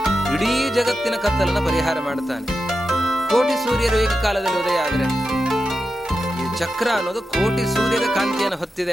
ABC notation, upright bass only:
X:1
M:3/4
L:1/8
Q:1/4=148
K:F
V:1 name="Upright bass" clef=bass
G,,,4 z2 | C,,4 z2 | F,,4 z2 | B,,,4 z2 |
C,,2 C,,4 | F,,4 z2 | [K:C] C,,4 z2 |]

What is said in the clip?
ಇಡೀ ಜಗತ್ತಿನ ಕತ್ತಲನ್ನು ಪರಿಹಾರ ಮಾಡ್ತಾನೆ. ಕೋಟಿ ಸೂರ್ಯರು ಏಕಕಾಲದಲ್ಲಿ ಉದಯ ಆದರೆ ಇದು ಚಕ್ರ ಅನ್ನೋದು ಕೋಟಿ ಸೂರ್ಯರ ಕಾಂತಿಯನ್ನು ಹೊತ್ತಿದೆ.